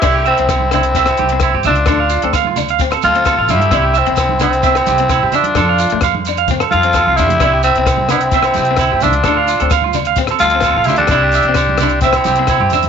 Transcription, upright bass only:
X:1
M:4/4
L:1/16
Q:1/4=130
K:C
V:1 name="Upright bass" clef=bass
C,,3 C,,6- C,, C,,3 G,, _D,,2 | D,,3 D,,6- D,, D,,3 A,,, G,,2 | C,,3 C,,6- C,, C,,3 G,, E,,2 | F,,3 F,,6- F,, F,,3 C,, F,,2 |
C,,3 C,,6- C,, C,,3 G,, _D,,2 | D,,3 D,,6- D,, D,,3 A,,, D,,2 | C,,3 C,,6- C,, C,,3 G,, E,,2 |]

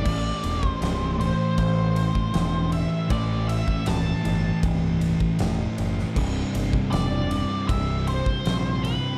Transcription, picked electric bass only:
X:1
M:4/4
L:1/8
Q:1/4=79
K:Ador
V:1 name="Picked electric bass" clef=bass
A,,, E,,, C,,,2 A,,,2 E,,,2 | A,,,2 C,,, G,,, C,,,2 E,,, F,,, | C,,, G,,, E,,,2 C,,,2 ^A,,,2 |]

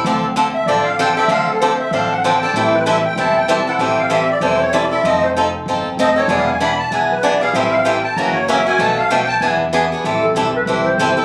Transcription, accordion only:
X:1
M:4/4
L:1/8
Q:"Swing" 1/4=192
K:Am
V:1 name="Accordion"
z3 e d f g e | f A c e f ^f g a | g B e g a g a ^f | g f e d c ^c d e |
_e c z4 e ^c | (3d f ^g b a g B d f | e f g a ^a ^c e ^g | a f g a ^g z3 |
z8 |]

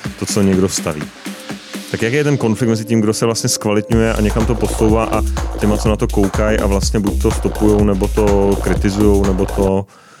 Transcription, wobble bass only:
X:1
M:4/4
L:1/16
Q:"Swing 16ths" 1/4=124
K:Am
V:1 name="Wobble bass" clef=bass
z16 | z16 | z4 A,,,3 A,,,3 z2 A,,,2 A,,,2 | z12 A,,,2 A,,,2 |
z4 A,,,3 A,,,3 z2 A,,,2 A,,,2 |]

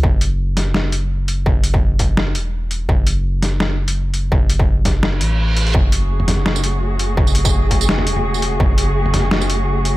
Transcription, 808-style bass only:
X:1
M:4/4
L:1/8
Q:"Swing 16ths" 1/4=168
K:F#m
V:1 name="808-style bass" clef=bass
F,,,8 | F,,,4- F,,, E,,,3 | F,,,8 | F,,,4- F,,, A,,,3 |
F,,,8 | F,,,4- F,,, E,,,3 | F,,,8 |]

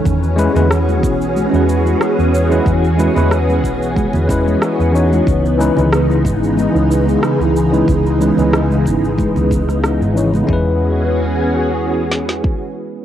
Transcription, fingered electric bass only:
X:1
M:4/4
L:1/16
Q:"Swing 16ths" 1/4=92
K:E
V:1 name="Fingered electric bass" clef=bass
E,,2 z E,,3 B,,,2 z E,,2 z2 E,,2 z | E,,2 z E,,3 B,,,2 z E,,2 z2 E,,2 z | C,,2 z C,,3 G,,,2 z C,,2 z2 C,,2 z | C,,2 z C,,3 G,,,2 z C,,4 G,,,2 z |
E,,12 z4 |]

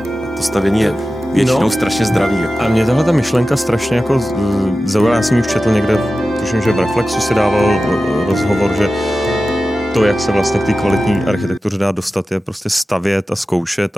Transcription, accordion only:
X:1
M:7/8
L:1/8
Q:1/4=127
K:Fmix
V:1 name="Accordion"
B4 z3 | g2 f3 d2 | c4 z3 | e2 d3 c2 |
a2 g3 e2 | f2 e d e2 f | g4- g z2 |]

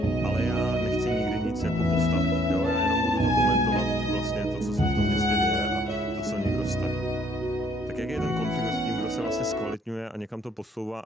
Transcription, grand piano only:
X:1
M:3/4
L:1/8
Q:1/4=112
K:Alyd
V:1 name="Grand piano"
(3B,,, F,, B, (3D d D (3d D B, | (3A,,, E,, B, (3C B C (3B C B, | (3B,,, B,, G, (3D d D (3d D G, | (3C,, G,, G, (3E c E (3c E G, |
(3B,,, F,, B, (3F d F (3d F B, | A,,,2 B,2 [Ac]2 |]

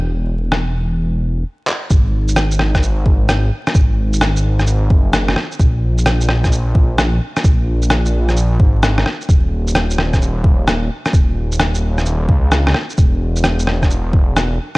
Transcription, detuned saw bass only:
X:1
M:4/4
L:1/8
Q:"Swing 16ths" 1/4=130
K:C#dor
V:1 name="Detuned saw bass" clef=bass
E,,,6 z2 | G,,,6- G,,, z | G,,,4- G,,, F,,,2 z | A,,,6- A,,, z |
A,,,4- A,,, G,,,2 z | D,,,6- D,,, z | D,,,4- D,,, C,,2 z | E,,,6- E,,, z |]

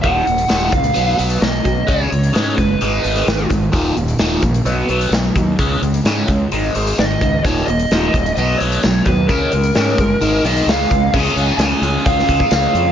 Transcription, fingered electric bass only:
X:1
M:4/4
L:1/8
Q:1/4=130
K:Dbmix
V:1 name="Fingered electric bass" clef=bass
E,,, E,,, E,,, D,, =B,,, B,,, B,,, B,,, | D,, D,, A,, G,,, A,,, A,,, A,,, A,,, | E,,, E,,, E,,, B,,, =B,,, B,,, B,,, ^D,, | D,, D,, A,, D,, A,,, A,,, A,,, D,, |
E,,, E,,, E,,, E,,, =B,,, B,,, B,,, ^D,, | D,, D,, A,, =G,,, A,,, C,, D,, D,, | D,, D,, D,, D,, D,, D,, D,, F,, |]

